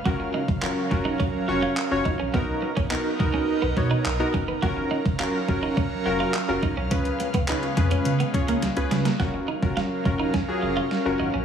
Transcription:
<<
  \new Staff \with { instrumentName = "Synth keys" } { \time 4/4 \key fis \major \tempo 4 = 105 <cis' eis' fis' ais'>8. r16 <cis' eis' fis' ais'>16 r16 <cis' eis' fis' ais'>8. r16 <cis' eis' fis' cis''>8 r16 <cis' eis' fis' cis''>8 r16 | <b dis' fis' ais'>8. r16 <b dis' fis' ais'>16 r16 <b dis' fis' ais'>8. r16 <b dis' fis' cis''>8 r16 <b dis' fis' ais'>8 r16 | <cis' eis' fis' ais'>8. r16 <cis' eis' fis' ais'>16 r16 <cis' eis' fis' ais'>8. r16 <cis' eis' fis' ais'>8 r16 <cis' eis' fis' ais'>8 r16 | <cis' eis' gis' b'>8. r16 <cis' eis' gis' b'>16 r16 <cis' eis' gis' b'>8. r16 <cis' eis' gis' cis''>8 r16 <cis' eis' gis' b'>8 r16 |
<cis' eis' fis' ais'>8 r16 <cis' eis' fis' ais'>8 r16 <cis' eis' fis' ais'>8 r16 <cis' eis' fis' gis'>8. r16 <cis' eis' fis' ais'>8 r16 | }
  \new Staff \with { instrumentName = "Clean electric guitar" } { \time 4/4 \key fis \major fis'16 r16 dis'16 r16 eis'16 r8 dis'16 cis'16 r8 eis'16 r8 dis'16 cis'16 | b16 r8 cis'16 dis'16 r8 cis'16 r16 b16 r16 dis'16 r8 cis'16 b16 | fis'16 r16 dis'16 r16 eis'16 r8 dis'16 cis'16 r8 eis'16 r8 dis'16 cis'16 | cis'16 r8 b16 dis'16 r8 cis'16 r16 b16 r16 ais16 r8 gis16 ais16 |
fis'16 r16 dis'16 r16 eis'16 r8 dis'16 cis'16 r8 eis'16 r8 dis'16 cis'16 | }
  \new Staff \with { instrumentName = "Analog synth pad" } { \time 4/4 \key fis \major <fis cis' ais' eis''>1 | <b dis' ais'>1 | <fis cis' ais' eis''>1 | <cis gis b>1 |
<fis cis' ais' eis''>1 | }
  \new Staff \with { instrumentName = "Sub bass" } { \clef bass \time 4/4 \key fis \major fis,,8 r16 fis,,8 r16 eis,,8 r8 eis,,8 r16 fis,,16 gis,,16 ais,,16 | b,,8 r16 b,,8 r16 cis,8 r16 b,,16 b,8 b,,8 eis,,8 | fis,,8 r16 fis,,8 r16 eis,,8 r8 eis,,8 r16 fis,,16 ais,,16 b,,16 | cis,8 r16 cis,8 r16 eis,8 cis8 cis,8 cis,16 cis,16 cis8 |
fis,,8 r16 fis,,8 r16 eis,,8 r8 eis,,8 r16 fis,,16 gis,,16 ais,,16 | }
  \new DrumStaff \with { instrumentName = "Drums" } \drummode { \time 4/4 bd8. bd16 hc8 bd8 bd4 hc8 bd8 | bd8. bd16 hc8 bd8 r8 bd8 hc8 bd8 | bd8. bd16 hc8 bd8 bd4 hc8 bd8 | <hh bd>16 hh16 hh16 <hh bd>16 <hc hh>16 hh16 <hh bd>16 hh16 hh16 hh16 <hh bd>16 hh16 <hh sn>16 hh16 <hh sn>16 <hh sn>16 |
<bd sn>8. bd16 sn8 bd8 <bd sn>4 sn4 | }
>>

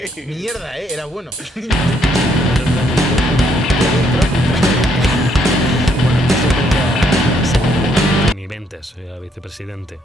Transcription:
<<
  \new Staff \with { instrumentName = "Distorted electric guitar" } { \clef bass \time 4/4 \key e \dorian \tempo 4 = 144 r1 | <e, b,>16 <e, b,>16 r16 <fis, cis>16 <e, b,>16 <e, b,>16 <e, b,>16 <e, b,>16 r16 <e, b,>16 <e, b,>16 <e, b,>16 <g, d>16 <e, b,>16 <e, b,>16 <e, b,>16 | <e, b,>16 <e, b,>16 r16 <fis, cis>16 <e, b,>16 <e, b,>16 <e, b,>16 <e, b,>16 r16 <e, b,>16 <e, b,>16 <e, b,>16 <g, d>16 <e, b,>16 <e, b,>16 <e, b,>16 | <e, b,>16 <e, b,>16 r16 <fis, cis>16 <e, b,>16 <e, b,>16 <e, b,>16 <e, b,>16 r16 <e, b,>16 <e, b,>16 <e, b,>16 <g, d>16 <e, b,>16 <e, b,>16 <e, b,>16 |
<e, b,>16 <e, b,>16 r16 <fis, cis>16 <e, b,>16 <e, b,>16 <e, b,>16 <e, b,>16 r16 <e, b,>16 <e, b,>16 <e, b,>16 <g, d g>8. <a, e>16 | }
  \new Staff \with { instrumentName = "Distorted electric guitar" } { \clef bass \time 4/4 \key e \dorian r1 | <e, b,>16 <e, b,>16 r16 <fis, cis>16 <e, b,>16 <e, b,>16 <e, b,>16 <e, b,>16 r16 <e, b,>16 <e, b,>16 <e, b,>16 <g, d>16 <e, b,>16 <e, b,>16 <e, b,>16 | <e, b,>16 <e, b,>16 r16 <fis, cis>16 <e, b,>16 <e, b,>16 <e, b,>16 <e, b,>16 r16 <e, b,>16 <e, b,>16 <e, b,>16 <g, d>16 <e, b,>16 <e, b,>16 <e, b,>16 | <e, b,>16 <e, b,>16 r16 <fis, cis>16 <e, b,>16 <e, b,>16 <e, b,>16 <e, b,>16 r16 <e, b,>16 <e, b,>16 <e, b,>16 <g, d>16 <e, b,>16 <e, b,>16 <e, b,>16 |
<e, b,>16 <e, b,>16 r16 <fis, cis>16 <e, b,>16 <e, b,>16 <e, b,>16 <e, b,>16 r16 <e, b,>16 <e, b,>16 <e, b,>16 <g, d g>8. <a, e>16 | }
  \new Staff \with { instrumentName = "Fingered electric bass" } { \clef bass \time 4/4 \key e \dorian r1 | e,,16 e,,16 r16 fis,,16 e,,16 e,,16 e,,16 e,,16 r16 e,,16 e,,16 e,,16 g,,16 e,,16 e,,16 e,,16 | e,,16 e,,16 r16 fis,,16 e,,16 e,,16 e,,16 e,,16 r16 e,,16 e,,16 e,,16 g,,16 e,,16 e,,16 e,,16 | e,,16 e,,16 r16 fis,,16 e,,16 e,,16 e,,16 e,,16 r16 e,,16 e,,16 e,,16 g,,16 e,,16 e,,16 e,,16 |
e,,16 e,,16 r16 fis,,16 e,,16 e,,16 e,,16 e,,16 r16 e,,16 e,,16 e,,16 g,,8. a,,16 | }
  \new DrumStaff \with { instrumentName = "Drums" } \drummode { \time 4/4 hh4 hh4 hh4 hh4 | <hho bd>8. bd16 <hho sn>4 <hho bd>4 <hho sn>8 bd8 | <hho bd>8. bd16 <hho sn>4 <hho bd>4 <hho sn>8 bd8 | <hho bd>8. bd16 <hho sn>4 <hho bd>4 <hho sn>8 bd8 |
<hho bd>8. bd16 <hho sn>4 <hho bd>4 <hho sn>8. <bd sn>16 | }
>>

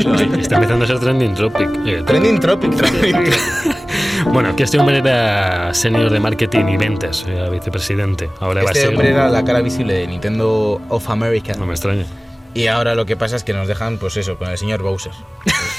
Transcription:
<<
  \new Staff \with { instrumentName = "Felt piano" } { \time 4/4 \key f \major \tempo 4 = 50 r8 <f' f''>4 <d' d''>8 <c' c''>4 <f' f''>8. r16 | r8 <f' f''>4 <d' d''>8 <e' e''>4. r8 | r1 | }
  \new Staff \with { instrumentName = "Felt piano" } { \time 4/4 \key f \major <d bes c'>4. r4 <d bes c'>8 r4 | <f bes d'>4. r8 <e bes d'>2 | <f, c f c' a' f''>1 | }
>>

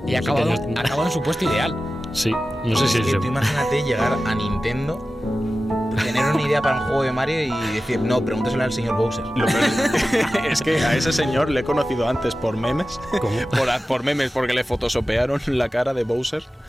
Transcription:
\new Staff \with { instrumentName = "Grand piano" } { \time 6/8 \key ges \lydian \tempo 4. = 44 << { r8 <gis' dis'' gis''>8 <b' fis'' b''>8 <e'' b'' e'''>4 <dis'' bes'' dis'''>8 | <des'' aes'' des'''>4 <ces'' ges'' ces'''>8 <des'' aes'' des'''>4. | \key a \major r8 <a' e'' a''>8 <cis'' gis'' cis'''>8 <fis'' cis''' fis'''>4 <e'' b'' e'''>8 | r8 <b' f'' b''>8 <d'' a'' d'''>8 <g'' d''' g'''>4 <f'' cis''' f'''>8 |
r8 <gis' d'' gis''>8 <b' fis'' b''>8 <e'' b'' e'''>8 <cis'' gis'' cis'''>8 <b' fis'' b''>8 | } \\ { <e, gis b dis' fis'>4. <e, gis b dis' fis'>4. | <fes, a ces' ges' aes'>4. <fes, a ces' ges' aes'>4. | <a, a cis' e' gis'>2. | <a, b d' f' g'>4. <a, b d' f' g'>4. |
<e, b cis' e' fis'>2. | } >> }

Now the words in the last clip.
Y No acabado, años- acabado en su puesto ideal. Sí, no sé Es si que se- tú imagínate llegar a Nintendo, tener una idea para un juego de Mario y decir, no, pregúntaselo al señor Bowser. Lo peor es, es que a ese señor le he conocido antes por memes. ¿Cómo? Por, por memes, porque le fotosopearon la cara de Bowser